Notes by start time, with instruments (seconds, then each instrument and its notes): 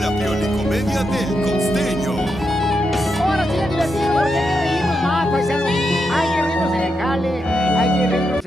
Already playing: grand piano C#2 G#2, cello G#3, violin F#5
0.00 grand piano G#3
0.20 grand piano C#4, violin E5
0.42 grand piano C#2, violin D#5
0.65 grand piano G#2, violin C#5
0.85 grand piano C2, cello F#3, violin G#4
1.08 grand piano C3, violin C5
1.30 grand piano G#3, violin D#5
1.52 grand piano F#4
1.74 grand piano C2
1.97 grand piano C3
2.17 grand piano C#2, cello E3, violin F#5
2.40 grand piano G#2, violin G#5
2.62 grand piano G#3
2.83 grand piano E4, violin F#5
3.05 grand piano C#2, violin E5
3.27 grand piano G#2, violin D#5
3.49 grand piano E2, cello C#3, violin C#5
3.71 grand piano E3, violin E5
3.93 grand piano G#3, violin G#5
4.16 grand piano C#4
4.36 grand piano E2, violin F#5
4.59 grand piano E3
4.81 grand piano F2, violin G#5
5.03 grand piano F3
5.25 cello C#3, grand piano G#3
5.45 grand piano C#4, violin A5
5.68 grand piano F2, cello C#3, violin B5
5.90 grand piano F3
6.11 grand piano E2, violin A#5
6.34 grand piano E3
6.56 cello F#3, grand piano F#3
6.78 grand piano C#4, violin F#5
7.00 grand piano E2, cello F#3
7.23 grand piano E3
7.45 grand piano D2, cello F#3, violin F#5
7.67 grand piano D3
7.90 grand piano F#3
8.11 grand piano F#4, violin D5
8.34 grand piano D2, cello F#3, violin D5